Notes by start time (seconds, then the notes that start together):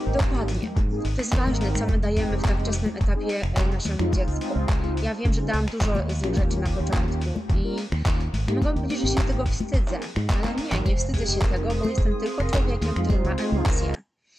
Already playing: A#3 C4 D#4 G4
0.07 G#1
0.20 kick, clap, closed hi-hat
0.34 A#3 C4 D#4 G4, closed hi-hat
0.48 open hi-hat
0.63 high conga
0.77 G#2, kick, closed hi-hat
0.91 A#3 C4 D#4 G#4
1.05 G#1, open hi-hat
1.19 finger snap, open hi-hat
1.32 D#2 A#3 C4 D#4 A#4, kick, clap, closed hi-hat
1.47 G#1, closed hi-hat, high conga
1.61 open hi-hat
1.75 G#2, finger snap, closed hi-hat
1.89 F1, kick, closed hi-hat, high conga
2.03 closed hi-hat
2.16 G#3 C4 D#4 G4, kick, open hi-hat
2.31 F1
2.45 F1, kick, clap, closed hi-hat
2.58 G#3 C4 D#4 G4, closed hi-hat
2.73 open hi-hat
2.86 high conga
3.01 F1, kick, closed hi-hat
3.15 G#3 C4 D#4 G#4
3.29 open hi-hat
3.43 F1, finger snap
3.56 F1 G#3 C4 D#4 G4, kick, clap, closed hi-hat
3.72 closed hi-hat
3.85 D#2, open hi-hat, high conga
3.98 F2 G#3 C4 D#4 F4, finger snap, closed hi-hat
4.13 muted fingered electric bass stroke, kick, closed hi-hat, high conga
4.27 C#2, closed hi-hat
4.40 G#3 C4 D#4 F4, open hi-hat
4.56 C#2
4.69 kick, clap, closed hi-hat
4.83 G#3 C4 D#4 F4, closed hi-hat
4.97 open hi-hat
5.25 C#3, kick, closed hi-hat
5.39 G#3 C4 D#4 G#4
5.54 C#2, open hi-hat
5.68 finger snap, open hi-hat
5.80 G#1 G#3 C4 D#4 F4, kick, clap, closed hi-hat
5.95 D#2, closed hi-hat, high conga
6.09 open hi-hat
6.23 A#1 A#3 C#4 F4 G4, finger snap, closed hi-hat
6.37 D#2, kick, closed hi-hat, high conga
6.52 closed hi-hat
6.65 A#3 C#4 F4 G4, kick, open hi-hat
6.80 D#2
6.93 D#2, kick, clap, closed hi-hat
7.07 A#3 C#4 F4 G4, closed hi-hat
7.21 open hi-hat
7.36 high conga
7.50 D#2, kick, closed hi-hat
7.63 A#3 C#4 F4 A#4
7.78 open hi-hat
7.92 D#2, finger snap
8.05 D#2 A#3 C#4 F4 G4, kick, clap, closed hi-hat
8.20 closed hi-hat
8.33 G#1, open hi-hat, high conga
8.47 G#2 A#3 C4 D#4 G4, finger snap, closed hi-hat
8.62 muted fingered electric bass stroke, kick, closed hi-hat, high conga
8.76 D#2, closed hi-hat
8.89 A#3 C4 D#4 G4, open hi-hat, high conga
9.03 G#1, closed hi-hat
9.18 G#1, kick, clap, closed hi-hat
9.31 A#3 C4 D#4 G4, closed hi-hat
9.46 kick, open hi-hat
9.60 closed hi-hat, high conga
9.74 kick, closed hi-hat
9.87 A#3 C4 D#4 G#4, clap, closed hi-hat
10.02 open hi-hat
10.16 G#2, finger snap, open hi-hat
10.29 A#3 C4 D#4 A#4, kick, clap, closed hi-hat
10.44 clap, closed hi-hat, high conga
10.58 muted fingered electric bass stroke, open hi-hat
10.72 G#1, clap, closed hi-hat, low conga
10.86 F1 C4 C5 F5 C6 D#6, kick, closed hi-hat, high conga
11.00 closed hi-hat
11.13 G#3 C4 D#4 G4 G#4, kick, open hi-hat
11.28 F1
11.42 F1 A#4, kick, clap, closed hi-hat
11.56 G#3 C4 D#4 G4, closed hi-hat
11.70 open hi-hat
11.83 C5, high conga
11.98 F1 G#4, kick, closed hi-hat
12.12 G#3 C4 D#4 G#4
12.26 open hi-hat
12.40 F1 A#4, finger snap
12.53 G#3 C4 D#4 G4 G#4, kick, clap, closed hi-hat
12.69 closed hi-hat
12.81 D#2, open hi-hat, high conga
12.96 F2 G#3 C4 D#4 F4, finger snap, closed hi-hat
13.09 C5 C#6, muted fingered electric bass stroke, kick, closed hi-hat, high conga
13.24 C#2, closed hi-hat
13.38 G#3 C4 D#4 F4 G#4, open hi-hat
13.52 C#2
13.65 C#2 A#4, kick, clap, closed hi-hat
13.80 G#3 C4 D#4 F4, closed hi-hat